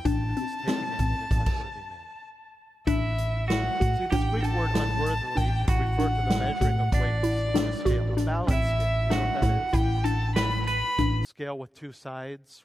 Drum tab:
CC |---------x--------|------------------|------------------|------------------|
HH |x-x-x-x-x---------|x-x-x-x-x-x-x-x-x-|x-x-x-x-x-x-x-x-x-|x-x-x-x-x-x-x-x-x-|
SD |----o-------------|----o-------o-----|--o-o-------o-o-o-|----o-o-----o---o-|
BD |o-----o-oo--------|o-----o-o-------o-|o-----o-o-----o---|o-----o-o-------o-|